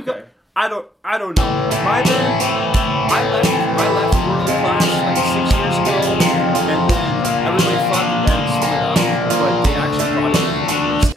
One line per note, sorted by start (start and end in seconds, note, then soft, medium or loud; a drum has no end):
1.36 3.10 A2 medium
1.36 1.69 A2 medium
1.36 1.70 E3 medium
1.36 1.70 A3 medium
1.36 kick medium
1.36 closed hi-hat medium
1.70 2.05 A2 medium
1.70 2.05 E3 medium
1.70 2.05 A3 medium
1.70 3.09 A3 medium
1.70 closed hi-hat soft
2.05 2.39 A2 medium
2.05 2.39 E3 medium
2.05 2.40 A3 medium
2.05 3.78 E4 medium
2.05 snare medium
2.05 closed hi-hat soft
2.40 2.72 A2 medium
2.40 2.73 E3 medium
2.40 2.73 A3 medium
2.40 3.44 C4 medium
2.40 closed hi-hat medium
2.73 3.07 A2 medium
2.73 3.07 E3 medium
2.73 4.14 E3 medium
2.73 3.08 A3 medium
2.73 kick medium
2.73 closed hi-hat soft
3.08 3.42 A2 medium
3.08 3.43 E3 medium
3.08 3.43 A3 medium
3.08 4.14 A3 medium
3.08 closed hi-hat soft
3.43 3.78 A2 medium
3.43 3.78 E3 medium
3.43 3.78 A3 medium
3.43 4.14 C4 medium
3.43 snare medium
3.43 closed hi-hat soft
3.78 4.12 A2 medium
3.78 4.12 E3 medium
3.78 4.12 A3 medium
3.78 4.14 E4 medium
3.78 closed hi-hat soft
4.12 4.47 F2 medium
4.12 5.86 F2 medium
4.12 4.47 C3 medium
4.12 4.48 F3 medium
4.12 kick medium
4.12 closed hi-hat medium
4.47 4.81 F2 medium
4.47 4.81 C3 medium
4.47 4.82 F3 medium
4.47 5.85 G#3 medium
4.47 closed hi-hat soft
4.80 5.16 F2 medium
4.80 5.16 C3 medium
4.80 5.17 F3 medium
4.80 6.54 F4 medium
4.80 snare medium
4.80 closed hi-hat soft
5.16 5.49 F2 medium
5.16 5.50 C3 medium
5.16 5.50 F3 medium
5.16 6.20 C4 medium
5.16 closed hi-hat soft
5.50 5.84 F2 medium
5.50 5.85 C3 medium
5.50 5.85 F3 medium
5.50 6.90 F3 medium
5.50 kick medium
5.50 closed hi-hat soft
5.85 6.18 F2 medium
5.85 6.19 C3 medium
5.85 6.19 F3 medium
5.85 6.90 G#3 medium
5.85 closed hi-hat soft
6.02 closed hi-hat soft
6.19 6.53 F2 medium
6.19 6.53 C3 medium
6.19 6.54 F3 medium
6.19 6.90 C4 medium
6.19 snare medium
6.19 closed hi-hat soft
6.54 6.87 F2 medium
6.54 6.88 C3 medium
6.54 6.88 F3 medium
6.54 6.90 F4 medium
6.54 closed hi-hat soft
6.89 7.22 A#2 medium
6.89 8.63 A#2 medium
6.89 7.23 F3 medium
6.89 7.23 A#3 medium
6.89 kick medium
6.89 closed hi-hat medium
7.24 7.56 A#2 medium
7.24 7.57 F3 medium
7.24 7.57 A#3 medium
7.24 8.61 A#3 medium
7.24 closed hi-hat soft
7.58 7.91 A#2 medium
7.58 7.92 F3 medium
7.58 7.92 A#3 medium
7.58 9.29 F4 medium
7.58 snare medium
7.58 closed hi-hat soft
7.92 8.27 A#2 medium
7.92 8.27 F3 medium
7.92 8.27 A#3 medium
7.92 8.95 D4 medium
7.92 closed hi-hat medium
8.27 8.61 A#2 medium
8.27 9.64 D3 medium
8.27 8.61 F3 medium
8.27 8.62 A#3 medium
8.27 kick medium
8.27 closed hi-hat medium
8.62 8.94 A#2 medium
8.62 8.95 F3 medium
8.62 9.66 A#3 medium
8.62 8.95 A#3 medium
8.62 closed hi-hat soft
8.96 9.30 A#2 medium
8.96 9.30 F3 medium
8.96 9.31 A#3 medium
8.96 9.66 D4 medium
8.96 snare medium
8.96 closed hi-hat soft
9.30 9.64 A#2 medium
9.30 9.64 F3 medium
9.30 9.64 A#3 medium
9.30 9.65 F4 medium
9.30 closed hi-hat medium
9.64 11.04 D3 medium
9.64 9.98 D3 medium
9.64 9.99 A3 medium
9.64 9.99 D4 medium
9.64 kick medium
9.64 closed hi-hat medium
9.99 10.33 D3 medium
9.99 11.03 A3 medium
9.99 10.33 A3 medium
9.99 10.33 D4 medium
9.99 closed hi-hat soft
10.34 10.67 D3 medium
10.34 10.68 A3 medium
10.34 10.68 D4 medium
10.34 11.04 F#4 medium
10.34 snare medium
10.34 closed hi-hat soft
10.68 11.01 D3 medium
10.68 11.02 A3 medium
10.68 11.04 D4 medium
10.68 11.02 D4 medium
10.68 closed hi-hat medium
11.02 kick medium
11.02 crash medium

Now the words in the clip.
Got, I don't. I don't know. My band. I left. I left World Class like six years ago, and then everybody thought the band split up, but they actually got a new vocalist